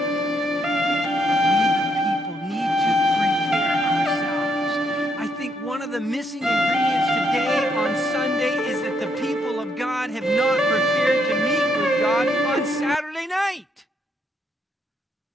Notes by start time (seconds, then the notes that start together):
Already playing: D4 D5
0.64 F5
1.04 G5
2.34 D4
2.54 G5
3.52 F5
3.73 G5
4.07 D5
6.32 D4
6.43 F5
6.74 G5
7.08 F5
7.24 G5
7.37 F5
7.48 D5
7.59 C5
7.73 C5
7.85 D5
8.58 A4
8.66 C5
8.74 A4
8.83 C5
8.90 A4
8.99 C5
9.06 A4
9.14 C5
9.22 A4
10.23 C5
10.31 D4
10.58 D5
11.06 C5
11.32 D5
11.75 C5
12.27 D5
12.58 D4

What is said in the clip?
But we, the people, need to prepare ourselves. I think one of the missing ingredients today on Sunday is that the people of God have not prepared to meet with God on Saturday night.